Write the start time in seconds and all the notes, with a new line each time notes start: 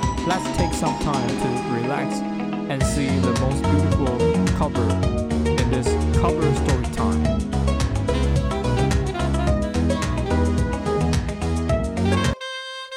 Already playing: C#3 G#3 B3 C#4 E4 B4, riser
0.03 B5, muted clean electric guitar stroke, kick, snare, closed hi-hat
0.18 snare, closed hi-hat
0.30 E4 A#5, snare, open hi-hat
0.45 E4, snare, closed hi-hat
0.58 E2 E3 G#3 D#4 E4 G#4 B4 G#5, kick, snare, closed hi-hat, shaker
0.73 snare, closed hi-hat, shaker
0.86 B3 A#5, snare, open hi-hat, shaker
1.01 G#3 D#4 E4 B4, muted clean electric guitar stroke, snare, closed hi-hat, shaker
1.14 G#5, muted clean electric guitar stroke, snare, closed hi-hat, shaker
1.29 C#4, snare, closed hi-hat, shaker
1.41 D#4, open hi-hat, shaker
1.57 closed hi-hat, shaker
1.84 D#4
1.97 G#3 D#4 E4 B4, muted clean electric guitar stroke
2.12 C#4
2.25 muted clean electric guitar stroke
2.40 B3
2.53 B3
2.81 F#3 G#3 A#3 C#4 E4 A#4 E5, kick, closed hi-hat, crash, shaker
2.96 closed hi-hat, shaker
3.09 F#2 A#3, open hi-hat, shaker
3.23 F#3 A#3 C#4 E4 A#4 C#5, muted clean electric guitar stroke, closed hi-hat, shaker
3.36 C#2, muted clean electric guitar stroke, kick, clap, closed hi-hat, shaker
3.51 C#4, closed hi-hat, shaker
3.64 F#2 E4 A#4, open hi-hat, shaker
3.79 closed hi-hat, shaker
3.92 F#3 A#3 C#4 E4 A#4 C#5, kick, closed hi-hat, shaker
4.07 E4, closed hi-hat, shaker
4.20 E2 A#4, muted clean electric guitar stroke, open hi-hat, shaker
4.34 F#2 C#4, closed hi-hat, shaker
4.47 muted clean electric guitar stroke, kick, clap, closed hi-hat, shaker
4.62 closed hi-hat, shaker
4.75 F#2 E4, open hi-hat, shaker
4.90 E4, closed hi-hat, shaker
5.03 D#3 G#3 A#3 D#4 F#4 D#5, kick, closed hi-hat, shaker
5.18 closed hi-hat, shaker
5.31 D#2 A#3 D#4 F#4, open hi-hat, shaker
5.45 A#4, muted clean electric guitar stroke, closed hi-hat, shaker
5.58 A#1, muted clean electric guitar stroke, kick, clap, closed hi-hat, shaker
5.73 C#4, closed hi-hat, shaker
5.86 D#2 A#3 D#4 F#4 G#4, open hi-hat, shaker
6.01 closed hi-hat, shaker
6.14 A#4, kick, closed hi-hat, shaker
6.29 D#4, closed hi-hat, shaker
6.42 C#2 G#4, muted clean electric guitar stroke, open hi-hat, shaker
6.56 D#2 C#4, closed hi-hat, shaker
6.69 muted clean electric guitar stroke, kick, clap, closed hi-hat, shaker
6.84 A#3, closed hi-hat, shaker
6.97 D#2 A#3, open hi-hat, shaker
7.12 closed hi-hat, shaker
7.25 C#3 G#3 B3 C#4 E4 B4 E5, kick, closed hi-hat, shaker
7.40 closed hi-hat, shaker
7.53 C#2 B3, open hi-hat, shaker
7.67 G#3 B3 C#4 E4 B4 C#5, muted clean electric guitar stroke, closed hi-hat, shaker
7.81 G#1, muted clean electric guitar stroke, kick, clap, closed hi-hat, shaker
7.96 C#4, closed hi-hat, shaker
8.08 C#2 E4 B4, open hi-hat, shaker
8.23 closed hi-hat, shaker
8.36 G#3 B3 C#4 E4 B4 C#5, kick, closed hi-hat, shaker
8.51 E4, closed hi-hat, shaker
8.64 B1 B4, muted clean electric guitar stroke, open hi-hat, shaker
8.79 C#2 C#4, closed hi-hat, shaker
8.92 muted clean electric guitar stroke, kick, clap, closed hi-hat, shaker
9.07 closed hi-hat, shaker
9.19 C#2 E4, open hi-hat, shaker
9.34 E4, closed hi-hat, shaker
9.47 E3 G#3 B3 D#4 E4 G#4 B4 D#5, kick, closed hi-hat, shaker
9.62 closed hi-hat, shaker
9.75 E2 G#3 B3 D#4 E4 B4, clap, open hi-hat, shaker
9.90 C#5, muted clean electric guitar stroke, closed hi-hat, shaker
10.03 B1, muted clean electric guitar stroke, kick, clap, closed hi-hat, shaker
10.18 D#4, closed hi-hat, shaker
10.30 E2 G#3 B3 D#4 E4 B4, open hi-hat, shaker
10.45 closed hi-hat, shaker
10.58 B4, kick, closed hi-hat, shaker
10.73 C#4, closed hi-hat, shaker
10.86 D#2 G#4, muted clean electric guitar stroke, open hi-hat, shaker
11.01 E2 B3, closed hi-hat, shaker
11.14 muted clean electric guitar stroke, kick, clap, closed hi-hat, shaker
11.29 G#3, closed hi-hat, shaker
11.41 E2 B3, open hi-hat, shaker
11.56 closed hi-hat, shaker
11.69 F#3 G#3 A#3 C#4 E4 A#4 E5, kick, closed hi-hat, shaker
11.84 closed hi-hat, shaker
11.97 F#2 A#3, open hi-hat, shaker
12.12 F#3 A#3 C#4 E4 A#4 C#5, muted clean electric guitar stroke, closed hi-hat, shaker
12.25 C#2, muted clean electric guitar stroke, kick, clap, closed hi-hat, shaker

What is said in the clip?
let's take some time to relax and see the most beautiful cover in this cover story time.